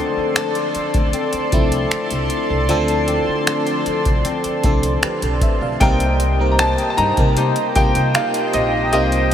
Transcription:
0.00 2.68 D3 medium
0.00 0.46 F3 medium
0.00 0.43 A3 medium
0.00 0.44 C4 medium
0.00 1.13 C4 medium
0.00 0.44 D4 medium
0.00 0.44 A4 medium
0.00 5.77 A4 medium
0.00 5.77 D5 medium
0.00 5.77 A5 medium
0.00 5.77 C6 medium
0.17 muted upright bass stroke soft
0.36 3.46 A4 medium
0.36 finger snap loud
0.36 closed hi-hat medium
0.55 closed hi-hat soft
0.75 muted upright bass stroke soft
0.75 closed hi-hat soft
0.94 1.10 D2 medium
0.94 kick medium
0.94 closed hi-hat soft
1.13 3.08 C4 medium
1.13 closed hi-hat medium
1.33 muted upright bass stroke soft
1.33 closed hi-hat medium
1.52 1.85 C2 medium
1.52 2.23 F3 medium
1.52 2.23 A3 medium
1.52 2.24 C4 medium
1.52 2.24 D4 medium
1.52 2.24 E4 medium
1.52 kick medium
1.52 closed hi-hat medium
1.72 closed hi-hat medium
1.91 finger snap loud
1.91 muted upright bass stroke soft
1.91 closed hi-hat medium
2.11 2.27 C2 medium
2.11 closed hi-hat medium
2.30 closed hi-hat medium
2.50 2.69 C2 medium
2.69 3.18 D2 loud
2.69 5.80 D3 medium
2.69 3.64 F3 loud
2.69 3.64 A3 medium
2.69 3.64 C4 loud
2.69 3.64 D4 medium
2.69 3.65 A4 loud
2.69 closed hi-hat medium
2.88 closed hi-hat soft
3.08 4.24 C4 medium
3.08 closed hi-hat medium
3.28 muted upright bass stroke soft
3.47 5.89 A4 medium
3.47 finger snap loud
3.47 closed hi-hat medium
3.67 closed hi-hat soft
3.86 muted upright bass stroke soft
3.86 closed hi-hat soft
4.05 4.22 C2 medium
4.05 kick medium
4.05 closed hi-hat soft
4.25 6.58 C4 medium
4.25 closed hi-hat medium
4.44 muted upright bass stroke soft
4.44 closed hi-hat medium
4.64 4.96 C2 medium
4.64 5.35 F3 medium
4.64 5.35 A3 medium
4.64 5.35 C4 medium
4.64 5.35 D4 medium
4.64 5.04 A4 medium
4.64 kick medium
4.64 closed hi-hat medium
4.83 closed hi-hat medium
5.03 5.22 G4 soft
5.03 5.22 B4 medium
5.03 finger snap loud
5.03 muted upright bass stroke soft
5.03 closed hi-hat medium
5.22 5.38 B1 medium
5.22 5.42 A4 medium
5.22 5.41 C5 medium
5.22 closed hi-hat medium
5.41 5.61 C5 medium
5.41 5.61 E5 medium
5.41 kick medium
5.41 closed hi-hat medium
5.61 5.77 B1 medium
5.61 5.99 D5 medium
5.61 5.99 F5 medium
5.80 6.74 C2 loud
5.80 8.91 C3 medium
5.80 6.16 G3 medium
5.80 6.16 A#3 medium
5.80 6.17 C4 medium
5.80 6.17 D#4 medium
5.80 9.33 G4 medium
5.80 6.17 A#4 loud
5.80 9.33 C5 medium
5.80 9.33 D#5 medium
5.80 6.54 G5 medium
5.80 9.33 G5 medium
5.80 kick loud
5.80 closed hi-hat medium
6.00 closed hi-hat soft
6.20 closed hi-hat medium
6.39 6.87 G3 medium
6.39 6.87 A#3 medium
6.39 6.87 C4 medium
6.39 6.87 D#4 medium
6.39 6.87 A#4 medium
6.52 6.59 A#5 medium
6.59 7.36 A#3 medium
6.59 6.96 D#4 medium
6.59 7.36 G4 medium
6.59 6.89 A5 loud
6.59 finger snap loud
6.59 closed hi-hat medium
6.78 closed hi-hat soft
6.90 6.97 A5 medium
6.97 7.14 G2 loud
6.97 7.36 D#4 medium
6.97 7.78 A#5 loud
6.97 closed hi-hat soft
7.17 7.50 C3 medium
7.17 7.53 G3 medium
7.17 7.53 A#3 medium
7.17 7.53 C4 medium
7.17 7.53 D#4 medium
7.17 7.54 A#4 medium
7.17 kick medium
7.17 closed hi-hat soft
7.36 8.14 A#3 medium
7.36 8.14 D#4 medium
7.36 7.74 G4 medium
7.36 closed hi-hat medium
7.56 closed hi-hat medium
7.75 7.92 C2 medium
7.75 8.46 G3 medium
7.75 8.47 A#3 medium
7.75 8.47 C4 medium
7.75 8.47 D#4 medium
7.75 8.47 F4 medium
7.75 8.15 G4 medium
7.75 8.16 G5 medium
7.75 kick medium
7.75 closed hi-hat medium
7.95 8.12 C3 medium
7.95 closed hi-hat medium
8.15 9.33 A#3 medium
8.15 8.52 D#4 medium
8.15 9.33 G4 medium
8.15 8.51 F5 medium
8.15 finger snap loud
8.15 closed hi-hat medium
8.34 closed hi-hat medium
8.53 8.93 A#1 medium
8.53 9.33 D#4 medium
8.53 8.90 D#5 medium
8.53 closed hi-hat medium
8.92 9.33 C2 loud
8.92 9.33 C3 medium
8.92 9.28 G3 medium
8.92 9.28 A#3 medium
8.92 9.28 C4 medium
8.92 9.29 D#4 medium
8.92 9.29 F4 loud
8.92 9.33 D#5 medium
8.92 closed hi-hat medium
9.12 closed hi-hat soft

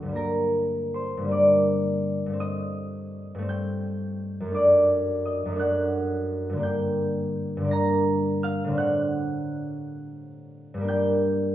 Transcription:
0.00 0.20 D2 medium
0.00 1.16 G2 soft
0.00 0.19 F#3 soft
0.00 0.20 A3 soft
0.00 1.54 D4 soft
0.00 1.31 D5 medium
0.05 1.20 D3 soft
0.05 1.23 G3 soft
0.12 1.27 A#3 soft
0.12 2.44 A#5 medium
0.17 2.45 A#4 medium
0.94 4.58 C5 medium
0.94 1.57 C6 medium
1.17 2.25 G2 medium
1.17 2.39 D3 soft
1.24 4.54 G3 soft
1.24 2.43 A#3 soft
1.31 2.45 D5 medium
1.31 2.44 D6 medium
2.26 3.33 G2 soft
2.26 3.37 A3 soft
2.33 3.41 C4 soft
2.40 4.58 D#5 medium
2.40 4.57 D#6 medium
3.35 4.50 G2 medium
3.35 4.46 A3 medium
3.42 4.54 C4 soft
3.49 4.58 G5 medium
3.49 4.58 G6 medium
4.40 5.44 F#2 medium
4.44 5.48 F#3 soft
4.44 5.51 A3 soft
4.51 5.55 D4 soft
4.51 8.45 D6 medium
4.56 8.46 D5 medium
5.25 6.68 D#5 medium
5.25 6.68 D#6 medium
5.45 6.60 F#2 medium
5.45 6.62 F#3 medium
5.52 6.63 A3 medium
5.56 6.59 D4 soft
5.56 6.67 F#6 medium
5.61 6.68 F#5 medium
6.49 7.56 G2 medium
6.49 7.59 D3 soft
6.56 7.63 A#3 soft
6.56 7.67 D4 soft
6.63 8.80 G5 medium
6.63 8.79 G6 medium
7.57 8.73 G2 medium
7.57 8.66 D3 medium
7.64 8.77 A#3 medium
7.64 8.74 D4 medium
7.71 8.81 A#5 medium
7.71 8.80 A#6 medium
8.43 8.81 F5 medium
8.43 9.03 F6 loud
8.64 10.85 A2 medium
8.64 10.87 D3 medium
8.71 10.89 C4 medium
8.71 10.83 D4 medium
8.78 10.93 F#5 medium
8.78 10.92 F#6 medium
10.74 11.54 G2 medium
10.74 11.54 G3 medium
10.81 11.54 A#3 medium
10.81 11.54 D4 medium
10.88 11.54 G5 medium
10.88 11.54 G6 loud

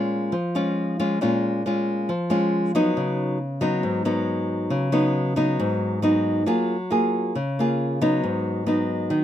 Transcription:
0.00 0.31 A#2 medium
0.00 0.33 G#3 soft
0.00 0.33 C#4 soft
0.00 0.34 F4 medium
0.32 1.18 F3 medium
0.55 0.96 G#3 medium
0.55 0.96 C#4 medium
0.55 0.96 F4 medium
1.00 1.18 G#3 medium
1.00 1.18 C#4 medium
1.00 1.18 F4 medium
1.21 2.07 A#2 medium
1.21 1.62 G#3 medium
1.21 1.62 C#4 medium
1.21 1.62 F4 medium
1.66 2.09 G#3 medium
1.66 2.09 C#4 soft
1.66 2.10 F4 medium
2.09 2.94 F3 medium
2.30 2.71 G#3 medium
2.30 2.71 C#4 medium
2.30 2.71 F4 medium
2.75 3.37 F#3 medium
2.75 3.37 B3 medium
2.75 3.37 D#4 medium
2.97 3.82 C#3 medium
3.61 4.02 F#3 medium
3.61 4.02 B3 medium
3.61 4.02 D#4 medium
3.83 4.69 G#2 medium
4.05 4.90 F#3 medium
4.05 4.90 B3 medium
4.05 4.90 D#4 medium
4.70 5.57 C#3 medium
4.92 5.33 F#3 medium
4.92 5.33 B3 medium
4.92 5.34 D#4 medium
5.36 5.99 F#3 medium
5.36 6.00 B3 medium
5.36 5.99 D#4 medium
5.60 6.45 G#2 medium
6.02 6.43 F#3 medium
6.02 6.44 B3 medium
6.02 6.44 D#4 medium
6.46 7.32 F#3 medium
6.46 6.75 A#3 soft
6.46 6.75 F4 medium
6.46 6.75 G#4 medium
6.90 7.34 A#3 soft
6.90 7.34 F4 medium
6.90 7.35 G#4 medium
7.35 8.20 C#3 medium
7.59 7.98 A#3 medium
7.59 7.99 F4 medium
7.59 7.99 G#4 medium
8.01 8.63 F#3 medium
8.01 8.63 B3 medium
8.01 8.64 D#4 medium
8.24 9.08 G#2 medium
8.66 9.24 F#3 medium
8.66 9.24 B3 medium
8.66 9.24 D#4 medium
9.10 9.24 D#3 medium

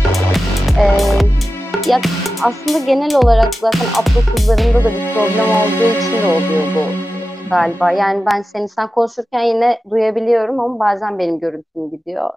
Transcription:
0.00 2.85 F#3 medium
0.00 2.85 C#4 medium
0.00 2.87 E4 medium
0.05 0.34 F#2 loud
0.05 cross-stick medium
0.14 closed hi-hat medium
0.36 0.76 F#1 loud
0.36 snare loud
0.36 clap medium
0.47 cross-stick medium
0.57 closed hi-hat medium
0.68 kick loud
0.68 closed hi-hat soft
0.78 1.19 A1 medium
0.89 cross-stick medium
0.99 open hi-hat loud
1.20 kick loud
1.41 closed hi-hat medium
1.74 cross-stick medium
1.83 closed hi-hat medium
2.05 snare loud
2.05 clap medium
2.26 cross-stick medium
2.26 closed hi-hat medium
2.37 closed hi-hat soft
2.68 open hi-hat loud
3.10 closed hi-hat medium
3.22 kick medium
3.43 cross-stick medium
3.52 closed hi-hat medium
3.74 snare loud
3.74 clap medium
3.85 cross-stick medium
3.95 closed hi-hat medium
4.06 kick loud
4.06 snare soft
4.06 closed hi-hat soft
4.27 cross-stick medium
4.37 kick medium
4.37 open hi-hat loud
4.58 7.96 F#3 medium
4.58 7.96 C#4 medium
4.58 7.96 C#5 medium
4.58 kick loud
4.58 snare loud

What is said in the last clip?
E, ya aslında genel olarak zaten upload hızlarında da bir problem olduğu için de oluyor bu e, galiba. Yani ben seni sen konuşurken yine duyabiliyorum ama bazen benim görüntüm gidiyor.